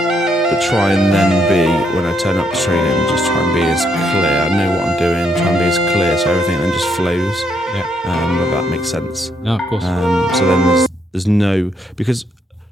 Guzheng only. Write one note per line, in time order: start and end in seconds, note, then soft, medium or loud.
0.00 0.41 A#2 soft
0.00 1.10 F3 soft
1.11 3.25 F3 medium
2.53 3.96 C3 soft
2.72 4.15 G3 soft
2.90 4.33 C4 soft
3.08 4.50 D#4 soft
3.25 4.68 G4 soft
3.94 5.34 F3 soft
5.35 7.47 F3 medium
8.13 10.28 C3 soft
10.29 10.86 C3 medium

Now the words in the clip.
but try and then be when I turn up to training, just try and be as clear. I know what I'm doing. Try and be as clear, so everything then just flows. Yeah, Um, whether that makes sense. no, of course. Um, so then there's there's no because